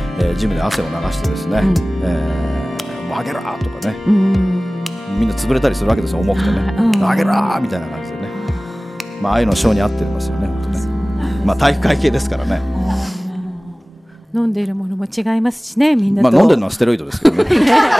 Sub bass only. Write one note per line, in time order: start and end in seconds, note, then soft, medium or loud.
0.21 0.62 E1 loud
0.73 0.85 F#1 soft
1.03 1.20 F#1 medium
1.54 1.72 G1 loud
1.76 2.59 C2 loud
5.16 5.40 A1 medium
5.38 5.91 G1 medium
5.90 6.73 C2 loud
9.30 9.48 A1 medium
9.52 13.02 C2 loud